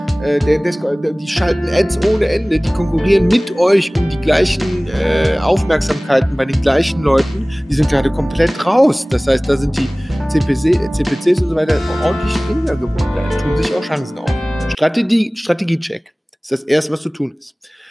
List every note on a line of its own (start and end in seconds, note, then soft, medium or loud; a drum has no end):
0.00 0.37 E3 medium
0.00 0.38 G3 medium
0.00 0.39 A3 medium
0.00 0.42 D4 loud
0.08 kick medium
0.08 closed hi-hat medium
0.39 0.48 D#3 medium
0.39 1.32 G3 medium
0.39 1.32 A3 medium
0.39 kick medium
0.39 closed hi-hat medium
0.43 1.34 E3 medium
0.43 1.33 D4 medium
1.36 1.82 D2 loud
1.36 1.67 F3 medium
1.36 2.18 F3 medium
1.36 1.68 A3 medium
1.36 1.69 C4 medium
1.36 2.17 F4 loud
1.36 kick loud
1.36 closed hi-hat medium
1.41 1.70 E4 medium
1.68 1.77 E3 medium
1.68 2.64 A3 medium
1.68 2.67 C4 medium
1.73 2.63 F3 medium
1.73 2.68 E5 medium
1.90 2.45 C2 medium
2.02 cross-stick medium
2.02 snare loud
2.02 closed hi-hat medium
2.54 2.65 A1 medium
2.64 3.11 G1 loud
2.64 2.96 F3 loud
2.64 2.96 A3 medium
2.64 2.97 B3 medium
2.64 kick medium
2.64 closed hi-hat medium
2.68 2.98 D4 loud
2.98 3.90 F3 medium
2.98 3.48 A3 medium
2.98 3.91 A3 medium
2.98 3.91 B3 medium
2.98 3.47 A4 medium
3.03 3.92 D4 medium
3.19 3.29 A1 medium
3.31 cross-stick medium
3.31 snare loud
3.31 closed hi-hat medium
3.93 4.49 A1 loud
3.93 4.24 E3 medium
3.93 4.26 G3 medium
3.93 4.26 B3 medium
3.93 4.76 G4 loud
3.93 kick loud
3.93 closed hi-hat medium
3.97 4.77 G3 medium
3.97 4.27 C4 medium
4.26 4.91 E3 medium
4.26 4.92 G3 medium
4.26 4.93 B3 medium
4.30 4.93 C4 medium
4.48 4.86 G1 medium
4.60 cross-stick medium
4.60 snare loud
4.60 closed hi-hat medium
4.92 5.48 C2 loud
4.92 5.54 E3 medium
4.92 5.54 G3 medium
4.92 5.55 A3 medium
4.92 snare soft
4.97 5.03 C4 medium
5.04 5.58 D4 loud
5.24 kick loud
5.24 closed hi-hat medium
5.55 5.64 D#3 medium
5.55 6.48 G3 medium
5.55 5.86 G3 medium
5.55 6.48 A3 medium
5.55 5.86 G4 medium
5.55 kick medium
5.59 6.50 E3 medium
5.59 6.49 D4 medium
5.77 5.88 A1 loud
5.89 cross-stick medium
5.89 snare loud
5.89 closed hi-hat medium
6.21 kick loud
6.53 6.98 D2 loud
6.53 6.83 F3 medium
6.53 6.84 A3 medium
6.53 6.85 C4 medium
6.53 kick loud
6.53 closed hi-hat medium
6.57 6.86 E4 medium
6.85 6.93 E3 medium
6.85 7.80 A3 medium
6.85 7.83 C4 medium
6.89 7.79 F3 medium
6.89 7.84 E4 medium
7.06 7.61 C2 medium
7.18 cross-stick medium
7.18 snare loud
7.18 closed hi-hat medium
7.70 7.81 A1 medium
7.80 8.27 G1 loud
7.80 8.12 F3 loud
7.80 8.12 A3 medium
7.80 8.13 B3 medium
7.80 kick medium
7.80 closed hi-hat medium
7.84 8.14 D4 loud
8.15 9.06 F3 medium
8.15 9.07 A3 medium
8.15 9.08 B3 medium
8.19 9.08 D4 medium
8.35 8.46 A1 loud
8.47 cross-stick medium
8.47 snare loud
8.47 closed hi-hat medium
9.10 9.66 A1 loud
9.10 9.41 E3 medium
9.10 9.42 G3 medium
9.10 9.42 B3 medium
9.10 kick loud
9.10 closed hi-hat medium
9.14 9.43 C4 medium
9.42 10.07 E3 medium
9.42 10.08 G3 medium
9.42 10.09 B3 medium
9.42 closed hi-hat medium
9.46 10.10 C4 medium
9.64 10.02 G1 medium
9.76 cross-stick medium
9.76 snare loud
9.76 closed hi-hat medium
10.09 10.64 C2 loud
10.09 10.70 E3 medium
10.09 10.70 G3 medium
10.09 10.71 A3 medium
10.09 snare soft
10.14 10.19 C4 medium
10.20 10.74 D4 loud
10.40 kick medium
10.40 closed hi-hat medium
10.71 10.80 D#3 medium
10.71 11.64 G3 medium
10.71 11.65 A3 medium
10.71 kick medium
10.71 closed hi-hat medium
10.75 11.67 E3 medium
10.75 11.65 D4 medium
10.93 11.04 A1 loud
11.05 cross-stick medium
11.05 snare loud
11.05 closed hi-hat medium
11.38 kick loud
11.69 12.15 D2 loud
11.69 12.00 F3 medium
11.69 12.50 F3 medium
11.69 12.64 A3 medium
11.69 12.00 A3 medium
11.69 12.01 C4 medium
11.69 12.50 F4 loud
11.69 12.64 F4 medium
11.69 12.64 A4 medium
11.69 kick loud
11.69 closed hi-hat medium
11.69 crash loud
11.73 12.02 E4 medium
12.01 12.09 E3 medium
12.01 12.96 A3 medium
12.01 13.00 C4 medium
12.01 shaker medium
12.05 12.95 F3 medium
12.05 13.00 E5 medium
12.22 12.78 C2 medium
12.34 cross-stick loud
12.34 snare loud
12.34 closed hi-hat medium
12.34 tambourine medium
12.67 shaker medium
12.86 12.97 A1 medium
12.96 13.44 G1 loud
12.96 13.28 F3 loud
12.96 13.29 A3 medium
12.96 13.29 B3 medium
12.96 13.94 D4 medium
12.96 13.94 F4 medium
12.96 13.94 B4 medium
12.96 kick loud
12.96 closed hi-hat medium
13.00 13.30 D4 loud
13.30 14.22 F3 medium
13.30 13.80 A3 medium
13.30 14.23 A3 medium
13.30 14.24 B3 medium
13.30 13.79 A4 medium
13.30 shaker medium
13.35 14.24 D4 medium
13.51 13.62 A1 loud
13.63 cross-stick loud
13.63 snare loud
13.63 closed hi-hat medium
13.63 tambourine medium
13.96 shaker medium
14.26 14.75 A1 loud
14.26 14.57 E3 medium
14.26 14.58 G3 medium
14.26 14.75 G3 medium
14.26 14.59 B3 medium
14.26 14.75 E4 medium
14.26 14.75 G4 medium
14.26 14.75 G4 loud
14.26 14.75 C5 medium
14.26 kick loud
14.26 closed hi-hat medium
14.30 14.59 C4 medium
14.58 14.75 E3 medium
14.58 14.75 G3 medium
14.58 14.75 B4 medium
14.58 shaker medium
14.62 14.75 C4 medium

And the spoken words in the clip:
der, der, die schalten Ads ohne Ende, die konkurrieren mit euch um die gleichen äh, Aufmerksamkeiten bei den gleichen Leuten. Die sind gerade komplett raus. Das heißt, da sind die CPC, CPCs und so weiter ordentlich billiger geworden. Da tun sich auch Chancen auf. Strategie, Strategiecheck ist das erste, was zu tun ist.